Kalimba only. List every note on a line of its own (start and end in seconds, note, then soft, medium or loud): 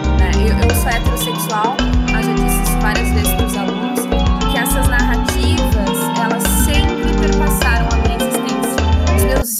0.04 0.16 A3 medium
0.33 0.40 G3 loud
0.48 0.60 G3 medium
0.62 0.76 D#4 loud
0.77 0.91 D#3 medium
1.06 1.20 E3 loud
1.21 1.32 E3 medium
1.35 1.49 E3 medium
1.64 1.78 G3 medium
1.79 1.91 B3 loud
2.08 2.22 G3 loud
2.23 2.34 B3 medium
2.37 2.44 G3 loud
2.66 2.80 E3 loud
2.81 2.93 E3 medium
2.95 3.09 E3 medium
3.25 3.38 F#3 medium
3.39 3.51 B3 loud
3.68 3.82 F#3 loud
3.83 3.95 B3 medium
3.97 4.04 F#3 loud
4.27 4.40 E3 loud
4.41 4.53 E3 medium
4.56 4.70 E3 medium
4.85 4.99 F#3 medium
4.99 5.11 B3 loud
5.29 5.42 F#3 loud
5.43 5.55 B3 medium
5.58 5.65 G3 loud
5.87 6.00 E3 loud
6.01 6.13 E3 medium
6.16 6.30 E3 medium
6.45 6.59 G3 medium
6.60 6.71 A#3 loud
6.89 7.03 G3 loud
7.03 7.15 A#3 medium
7.18 7.25 G3 loud
7.47 7.61 E3 loud
7.62 7.73 D#3 medium
7.76 7.90 D#3 medium
8.05 8.19 G3 medium
8.20 8.31 A#3 loud
8.49 8.63 G3 loud
8.63 8.75 A#3 medium
8.78 8.85 G3 loud
9.07 9.20 D#3 loud
9.22 9.33 D#3 medium
9.36 9.42 D#3 medium